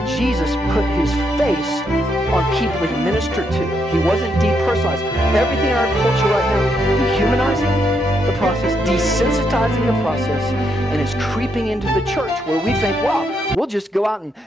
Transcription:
Already playing: double bass section A1, violin section C5
0.01 cello section C4, viola section A4 A5, violin section A5
0.22 double bass section B1, cello section D4, violin section B4 B5, viola section B4 G5
0.43 viola section D5 B5, violin section G5
0.63 double bass section B1, violin section G4 B5, viola section B4 G5
0.85 viola section D5 B5, violin section G5
1.04 double bass section B1, viola section B4 G5, violin section D5 B5
1.26 viola section D5 B5, violin section G5
1.47 double bass section B1, viola section B4 G5, violin section B5
1.68 viola section D5 B5, violin section G5
1.87 double bass section C2, cello section E4, viola section G4 E5, violin section C5 C6
2.08 cello section G4, viola section C5 G5, violin section G5
2.28 double bass section C2, viola section G4 E5, cello section A4, violin section E5 C6
2.49 cello section G4, viola section C5 G5, violin section G5
2.69 double bass section D2, cello section F4, violin section D5, viola section D5
2.89 cello section B3, viola section B4, violin section F5
3.10 double bass section D2, cello section D4, viola section D5, violin section D5
3.21 cello section D4
3.30 cello section F#4, viola section B4, violin section F5
3.50 double bass section E2, cello section G4, viola section G4 C5, violin section C5 G5
3.72 viola section G4 C5, violin section E5
3.91 double bass section E2, viola section G4 C5, violin section D5 G5
4.12 viola section G4 C5, violin section E5
4.32 double bass section E2, viola section G4 C5, violin section C5 G5
4.54 viola section G4 C5, violin section E5
4.73 double bass section E2, viola section G4 C5, violin section E5 G5
4.94 viola section G4 C5, violin section E5
5.13 double bass section D2, cello section F4, viola section B4 D5, violin section G5
5.34 viola section B4 D5, violin section G5
5.54 double bass section D2, cello section G4, viola section B4 D5, violin section G5
5.74 viola section B4 D5, violin section G5
5.94 double bass section C2, cello section A4, viola section C5 E5, violin section D5 G5
6.15 viola section C5 E5, violin section G5
6.36 double bass section C2, violin section C5 G5, viola section C5 E5
6.56 cello section G4, viola section C5 E5, violin section G5
6.77 double bass section G1, viola section B4 D5, violin section B4 F5
6.97 viola section B4 D5, violin section F5
7.17 double bass section G1, cello section E4, violin section G4 F5, viola section B4 D5
7.38 viola section B4 D5, violin section F5
7.58 double bass section G1, cello section D4, viola section B4 D5, violin section B4 F5
7.79 viola section B4 D5, violin section F5
8.00 double bass section G1, violin section B4 F5, viola section B4 D5
8.21 viola section B4 D5, violin section F5
8.42 double bass section A1, cello section C4, viola section A4 C5, violin section C5 E5
8.63 cello section E4
8.84 cello section F4
9.05 cello section E4
9.25 cello section D4
9.47 cello section C4
9.68 cello section B3, violin section E4 F5
9.89 cello section A3
10.11 double bass section G1, cello section C4, violin section G4 G5, viola section D5
10.54 cello section B3, viola section D5, violin section G5
11.85 double bass section C2, cello section C3, viola section A4, violin section A4 A5
12.07 viola section G4, violin section G4 G5
12.27 violin section F4 F5, viola section F4
12.47 violin section E4 E5, viola section E4
12.68 double bass section G1, cello section G2, viola section G4, violin section G4 G5
12.89 viola section D4, violin section D4 D5
13.10 viola section E4, violin section E4 E5
13.30 viola section G4, violin section G4 G5
13.50 double bass section C2, cello section C3, viola section F4, violin section F4

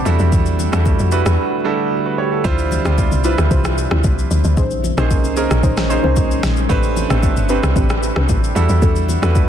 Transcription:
Already playing: grand piano A5 D6
0.05 log drum bass E2, ambient pad D3 G3 A3 F#4, grand piano G3 D4 E4 F#4 A4, shaker
0.19 log drum bass E2, shaker
0.32 log drum bass E2, kick, low conga, shaker
0.46 shaker
0.59 high bongo, low conga, shaker
0.72 log drum bass E2, grand piano G3 D4 E4 F#4 A4, cross-stick, low bongo, shaker
0.85 kick, high bongo, shaker
0.99 log drum bass F2, shaker
1.11 grand piano G3 D4 E4 F#4 B4, shaker
1.26 log drum bass E2, cross-stick, high bongo, shaker
1.64 grand piano G3 D4 E4 F#4 A4
2.06 grand piano F#4 B4
2.18 grand piano G4 C#5
2.32 grand piano E4 A4
2.44 log drum bass D2, ambient pad C3 F3 E5, grand piano G3 D4 E4 F4 C5, synth stab E4 F4 G4 C5, kick, low conga, shaker
2.58 shaker
2.71 high bongo, low conga, shaker
2.85 log drum bass D2, grand piano G3 D4 E4 F4 D5, synth stab E4 F4 G4 C5, cross-stick, low bongo, shaker
2.98 kick, high bongo, shaker
3.12 log drum bass C2, low bongo, shaker
3.24 grand piano G3 D4 E4 F4 B4, synth stab E4 F4 G4 C5, shaker
3.38 log drum bass D2, cross-stick, high bongo, shaker
3.51 log drum bass C2, synth stab E4 F4 G4 C5, kick, low conga, shaker
3.64 cross-stick, shaker
3.78 shaker
3.91 log drum bass D2, synth stab E4 F4 G4 C5, cross-stick, low bongo
4.04 log drum bass C2, kick, high bongo, shaker
4.19 shaker
4.31 log drum bass D2, shaker
4.44 log drum bass D2, shaker
4.57 log drum bass A#1, ambient pad G#3 C#4 D#4 C5, synth stab C#4 D#4 G#4 C5, kick, low conga, shaker
4.71 shaker
4.84 high bongo, low conga, shaker
4.97 log drum bass A#1, grand piano A#3 C#4 D#4 G#4 C5, synth stab C#4 D#4 G#4 C5, cross-stick, low bongo, shaker
5.10 kick, high bongo, shaker
5.24 log drum bass C2, low bongo, shaker
5.36 grand piano A#3 C#4 D#4 G#4 A#4, synth stab C#4 D#4 G#4 C5, shaker
5.51 log drum bass A#1, cross-stick, high bongo, shaker
5.63 log drum bass A#1, synth stab C#4 D#4 G#4 C5, kick, low conga, shaker
5.77 cross-stick, snare, shaker
5.89 grand piano A#3 C#4 D#4 G#4 C5, shaker
6.03 log drum bass C2, synth stab C#4 D#4 G#4 C5, low bongo
6.16 kick, high bongo, shaker
6.31 shaker
6.43 log drum bass A#1, cross-stick, snare, shaker
6.56 shaker
6.69 log drum bass A1, ambient pad C3 G3 D4 B4, grand piano A3 C4 D4 G4 B4, synth stab C4 D4 G4 B4, kick, low conga, shaker
6.83 shaker
6.96 high bongo, low conga, shaker
7.10 log drum bass A1, grand piano A3 C4 D4 G4 A4, synth stab C4 D4 G4 B4, cross-stick, low bongo, shaker
7.23 kick, high bongo, shaker
7.37 log drum bass G1, low bongo, shaker
7.49 grand piano A3 C4 D4 G4 B4, synth stab C4 D4 G4 B4, shaker
7.63 log drum bass C2, cross-stick, high bongo, shaker
7.76 log drum bass A1, synth stab C4 D4 G4 B4, kick, low conga, shaker
7.89 cross-stick, shaker
8.03 shaker
8.16 log drum bass C2, synth stab C4 D4 G4 B4, cross-stick, low bongo
8.29 log drum bass A1, kick, high bongo, shaker
8.44 shaker
8.55 log drum bass E2, ambient pad D3 A3 F#5, grand piano G3 D4 E4 F#4 A4, shaker
8.69 log drum bass E2, shaker
8.82 log drum bass E2, synth stab D4 F#4 G4 A4, kick, low conga, shaker
8.96 shaker
9.09 high bongo, low conga, shaker
9.22 log drum bass E2, grand piano G3 D4 E4 F#4 B4, synth stab D4 F#4 G4 A4, cross-stick, low bongo, shaker
9.35 kick, high bongo, shaker

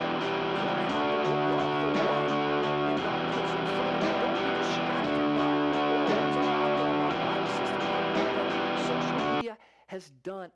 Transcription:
Already playing: fingered electric bass E1, overdriven electric guitar E3 G3 B3 G4
0.19 fingered electric bass B1, overdriven electric guitar E3 G3 B3 G4, closed hi-hat
0.54 fingered electric bass C#2, overdriven electric guitar E3 G3 B3 G4, closed hi-hat
0.89 fingered electric bass D2, overdriven electric guitar D3 A3 D4 F#4, kick, closed hi-hat
1.23 fingered electric bass D3, overdriven electric guitar A3 D4 F#4, closed hi-hat
1.58 fingered electric bass D2, overdriven electric guitar D3 A3 D4 F#4, kick, closed hi-hat
1.94 fingered electric bass D2, overdriven electric guitar A3 D4 F#4, snare, closed hi-hat
2.28 fingered electric bass D2, overdriven electric guitar D3 A3 D4 F#4, closed hi-hat
2.62 fingered electric bass D2, overdriven electric guitar A3 D4 F#4, closed hi-hat
2.97 fingered electric bass E1, overdriven electric guitar E2 B2 E3 G3 B3 G4, kick, closed hi-hat
3.31 fingered electric bass E1, overdriven electric guitar E3 G3 B3 G4, closed hi-hat
3.65 fingered electric bass E1, overdriven electric guitar E3 G3 B3 G4, closed hi-hat
4.00 fingered electric bass E1, overdriven electric guitar E3 G3 B3 G4, snare, closed hi-hat
4.35 fingered electric bass B1, overdriven electric guitar E3 G3 B3 G4, closed hi-hat
4.69 fingered electric bass E1, overdriven electric guitar E3 G3 B3 G4, closed hi-hat
5.03 fingered electric bass D2, overdriven electric guitar D3 A3 D4 F#4, kick, closed hi-hat
5.38 fingered electric bass D3, overdriven electric guitar A3 D4 F#4, closed hi-hat
5.72 fingered electric bass D2, overdriven electric guitar D3 A3 D4 F#4, closed hi-hat
6.06 fingered electric bass D2, overdriven electric guitar A3 D4 F#4, snare, closed hi-hat
6.40 fingered electric bass D2, overdriven electric guitar D3 A3 D4 F#4, closed hi-hat
6.74 fingered electric bass F#2, overdriven electric guitar D3 A3 D4 F#4, closed hi-hat
7.09 fingered electric bass E1, overdriven electric guitar E2 B2 E3 G3 B3 G4, kick, closed hi-hat
7.43 fingered electric bass E1, overdriven electric guitar E3 G3 B3 G4, closed hi-hat
7.78 fingered electric bass E1, overdriven electric guitar E3 G3 B3 G4, closed hi-hat
8.14 fingered electric bass E1, overdriven electric guitar E3 G3 B3 G4, snare, closed hi-hat
8.48 fingered electric bass B1, overdriven electric guitar E3 G3 B3 G4, closed hi-hat
8.83 fingered electric bass C2, overdriven electric guitar E3 G3 B3 G4, closed hi-hat
9.17 fingered electric bass D2, overdriven electric guitar D3 A3 D4 F#4, kick, closed hi-hat

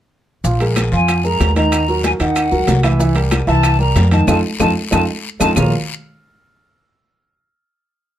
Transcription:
0.44 upright bass A#1, upright piano F3 F4 F5, high bongo, high conga, long guiro, maracas
0.60 upright piano G#3 G#4 A#4, high conga, high timbale, maracas
0.76 high bongo, high conga, high timbale, low timbale, short guiro, claves, maracas
0.91 upright bass F2, upright piano F3 F4 F5, flute G#5, high bongo, short guiro, maracas
1.08 high bongo, high conga, high timbale, long guiro, claves, maracas
1.24 upright piano G#3 G#4 A#4, flute A#5, high bongo, high conga, maracas
1.40 upright bass D#2, high bongo, low bongo, high conga, high timbale, low timbale, short guiro, maracas
1.56 upright piano D#3 D#4 D#5, flute A#5, high bongo, high conga, high timbale, short guiro, maracas
1.72 high bongo, high timbale, long guiro, claves, maracas
1.88 upright piano F#3 F#4 A#4, high conga, maracas
2.04 flute G#5, high bongo, high conga, high timbale, low timbale, short guiro, maracas
2.20 upright bass D#2, upright piano D#3 D#4 D#5, flute F#5, high bongo, high conga, high timbale, short guiro, maracas
2.36 high bongo, high conga, high timbale, long guiro, claves, maracas
2.51 upright bass C#2, upright piano F#3 F#4 A#4, high bongo, high conga, maracas
2.67 upright bass C2, high bongo, low bongo, high conga, high timbale, low timbale, short guiro, maracas
2.83 upright piano E3 E4 E5, high bongo, high conga, high timbale, short guiro, claves, maracas
2.99 upright piano E3 E4 E5, high bongo, high conga, long guiro, maracas
3.15 upright piano G3 G4 A#4, high conga, high timbale, maracas
3.31 high bongo, high conga, high timbale, low timbale, short guiro, claves, maracas
3.47 upright bass C2, upright piano E3 E4 E5, flute A5, high bongo, short guiro, maracas
3.63 high bongo, high conga, high timbale, long guiro, claves, maracas
3.79 upright piano G3 G4 A#4, flute A#5, high bongo, high conga, maracas
3.95 upright bass F2, high bongo, low bongo, high conga, high timbale, low timbale, short guiro, maracas
4.11 upright piano D#3 D#4 D#5, flute A5, high bongo, high conga, high timbale, short guiro, maracas
4.27 upright bass F2, upright piano D#4 F4 A4, flute A5, low bongo, high conga, high timbale, long guiro, claves, maracas
4.60 upright bass F2, upright piano D#4 F4 A4, flute A5, low bongo, high conga, high timbale, long guiro, claves, maracas
4.91 upright bass F2, upright piano D#4 F4 A4, flute A5, low bongo, high conga, high timbale, long guiro, claves, maracas
5.40 upright bass F2, upright piano D#4 F4 A4, flute A5, low bongo, high conga, high timbale, long guiro, claves, maracas
5.55 upright bass A#1, upright piano A#3 F4 G#4 A#4 C#5 F5, flute A#5, low bongo, low conga, low timbale, long guiro, claves, maracas

